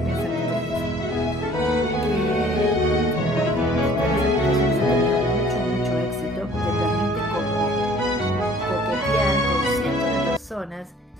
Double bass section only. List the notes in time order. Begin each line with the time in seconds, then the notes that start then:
Already playing: E1
0.29 E1
0.70 E1
1.11 E1
1.52 D#2
1.93 D#2
2.34 D#2
2.75 D#2
3.15 E1
3.56 E1
3.97 C#2
4.38 C#2
4.81 B1
5.24 B1
5.67 B1
6.10 B1
6.53 G#1
7.16 A1
7.36 G#1
7.99 B1
8.20 F#1
8.40 G#1
8.60 A1
9.02 C#2
9.65 B1
9.86 C#2